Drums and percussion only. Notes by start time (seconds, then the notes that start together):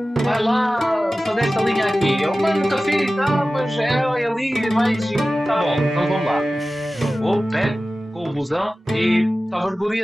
0.16 frame drum
0.78 frame drum
1.41 frame drum
1.72 frame drum
2.02 frame drum
2.65 frame drum
3.27 frame drum
3.59 frame drum
3.90 frame drum
4.52 frame drum
5.15 frame drum
5.46 frame drum
5.78 frame drum
6.40 frame drum
7.02 frame drum
7.33 frame drum
7.63 frame drum
8.25 frame drum
8.87 frame drum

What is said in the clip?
vai lá fazer esta linha aqui. Eu, mas nunca fiz, ah, mas é ali, vais. Tá bom, então vamos lá. Vou, pego com o busão e estava os guri